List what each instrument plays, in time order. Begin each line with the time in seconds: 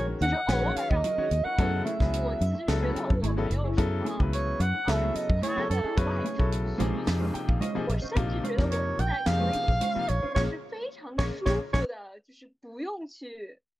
Already playing: fingered electric bass A#1, grand piano D#3 G#3 C#4 F#4 A#4
0.07 muted clean electric guitar stroke
0.21 fingered electric bass D#2, soprano saxophone F#5, closed hi-hat
0.35 muted clean electric guitar stroke
0.48 fingered electric bass A#1, grand piano D#3 G#3 C#4 F#4 C#5, muted clean electric guitar stroke, snare, closed hi-hat
0.62 clean electric guitar F#3 C#4 F4 A#4
0.76 soprano saxophone F5, muted clean electric guitar stroke, closed hi-hat
0.90 fingered electric bass D#2, soprano saxophone D#5, kick
1.04 clean electric guitar F#3 C#4 F4 A#4, closed hi-hat
1.18 grand piano D#3 G#3 C#4 F#4 C#5, muted fingered electric bass stroke, muted clean electric guitar stroke
1.31 fingered electric bass D#2, muted clean electric guitar stroke, closed hi-hat
1.44 clean electric guitar C#4 F4 A#4, soprano saxophone F#5, muted fingered electric bass stroke
1.58 fingered electric bass F#2, grand piano C#3 F#3 B3 E4 A4, clean electric guitar A3 C#4 E4 G#4, kick, closed hi-hat
1.73 muted clean electric guitar stroke
1.85 clean electric guitar A3 C#4 E4 G#4, soprano saxophone E5, closed hi-hat
2.00 fingered electric bass C#2, grand piano C#3 F#3 B3 E4 G#4, muted clean electric guitar stroke, kick, snare
2.13 closed hi-hat
2.27 muted clean electric guitar stroke
2.41 fingered electric bass F#2, closed hi-hat
2.55 muted clean electric guitar stroke
2.68 fingered electric bass C#2, grand piano C#3 F#3 B3 E4 A4, muted clean electric guitar stroke, snare, closed hi-hat
2.82 clean electric guitar A3 C#4 E4 G#4
2.95 muted clean electric guitar stroke, muted fingered electric bass stroke, closed hi-hat
3.10 fingered electric bass F#2, kick
3.22 fingered electric bass G#1, clean electric guitar A3 C#4 E4 G#4, closed hi-hat
3.37 grand piano C#3 F#3 B3 E4 A4, muted clean electric guitar stroke
3.50 fingered electric bass F#1, grand piano E4 A4, muted clean electric guitar stroke, closed hi-hat
3.64 clean electric guitar C#4 E4 G#4
3.77 fingered electric bass F#2, grand piano C#3 F#3 B3 E4 A4, kick, closed hi-hat
3.92 muted clean electric guitar stroke
4.04 clean electric guitar A3 C#4 E4 G#4, closed hi-hat
4.19 fingered electric bass C#2, grand piano C#3 F#3 B3 E4 B4, muted clean electric guitar stroke, kick
4.33 soprano saxophone C#5, closed hi-hat
4.47 muted clean electric guitar stroke
4.60 fingered electric bass F#2, soprano saxophone F#5, closed hi-hat
4.74 muted clean electric guitar stroke
4.87 fingered electric bass C#2, grand piano C#3 F#3 B3 E4 A4, soprano saxophone E5, muted clean electric guitar stroke, snare, closed hi-hat
5.02 clean electric guitar A3 C#4 E4 G#4
5.15 soprano saxophone D#5, muted clean electric guitar stroke, muted fingered electric bass stroke, closed hi-hat
5.30 fingered electric bass F#2, kick
5.42 clean electric guitar A3 C#4 E4 G#4, soprano saxophone C#5, closed hi-hat
5.57 grand piano C#3 F#3 B3 E4 A4, muted clean electric guitar stroke, muted fingered electric bass stroke
5.70 fingered electric bass F#2, soprano saxophone A4, muted clean electric guitar stroke, closed hi-hat
5.84 clean electric guitar C#4 E4 G#4, muted fingered electric bass stroke
5.97 fingered electric bass F#2, grand piano C#3 F#3 B3 E4 B4, soprano saxophone C#5, kick, closed hi-hat
6.11 muted clean electric guitar stroke
6.24 clean electric guitar A3 C#4 E4 G#4, closed hi-hat
6.38 fingered electric bass B1, grand piano C#3 F#3 B3 E4 A4, muted clean electric guitar stroke, kick
6.52 closed hi-hat
6.65 muted clean electric guitar stroke
6.78 fingered electric bass A#1, grand piano C3 F3 A#3 D#4 G#4, clean electric guitar G#3 C#4 F4 C5, closed hi-hat
7.07 fingered electric bass F2, snare, closed hi-hat
7.20 clean electric guitar G#3 C#4 F4 C5
7.33 grand piano G5, muted clean electric guitar stroke, muted fingered electric bass stroke, closed hi-hat
7.48 fingered electric bass A#1, grand piano F5, kick
7.60 clean electric guitar G#3 C#4 F4 C5, grand piano D#5, closed hi-hat
7.75 grand piano C3 F3 A#3 D#4 G#4, muted clean electric guitar stroke, muted fingered electric bass stroke
7.88 fingered electric bass A#1, grand piano D#4 G4, muted clean electric guitar stroke, closed hi-hat
8.02 clean electric guitar C#4 F4 C5, muted fingered electric bass stroke
8.15 fingered electric bass A#1, grand piano C3 F3 A#3 D#4 F4, kick, closed hi-hat
8.31 muted clean electric guitar stroke
8.43 clean electric guitar G#3 C#4 F4 C5, closed hi-hat
8.57 fingered electric bass F2, grand piano C3 F3 A#3 D#4 A#4, muted clean electric guitar stroke, kick, snare
8.71 soprano saxophone C#5, closed hi-hat
8.85 muted clean electric guitar stroke
8.99 fingered electric bass A#1, soprano saxophone G5, closed hi-hat
9.13 muted clean electric guitar stroke
9.26 fingered electric bass F2, grand piano C3 F3 A#3 D#4 G#4, soprano saxophone F5, muted clean electric guitar stroke, snare, closed hi-hat
9.40 clean electric guitar G#3 C#4 F4 C5
9.53 muted clean electric guitar stroke, muted fingered electric bass stroke, closed hi-hat
9.68 fingered electric bass A#1, kick
9.80 clean electric guitar G#3 C#4 F4 C5, closed hi-hat
9.95 grand piano C3 F3 A#3 D#4 F4, muted clean electric guitar stroke, muted fingered electric bass stroke
10.08 fingered electric bass A#1, soprano saxophone C#5, muted clean electric guitar stroke, closed hi-hat
10.23 clean electric guitar C#4 F4 C5
10.34 fingered electric bass A#1, grand piano G#3 A#3 C#4, clean electric guitar F4 G#4 A#4, soprano saxophone C#5, kick, snare
11.18 fingered electric bass A#1, grand piano G#3 A#3 C#4, clean electric guitar F4 G#4 A#4, soprano saxophone C#5, kick, snare
11.45 fingered electric bass A#1, grand piano G#3 A#3 C#4, clean electric guitar F4 G#4 A#4, soprano saxophone C#5, kick, snare
11.73 fingered electric bass A#1, grand piano G#3 A#3 C#4, clean electric guitar F4 G#4 A#4, soprano saxophone C#5, kick, snare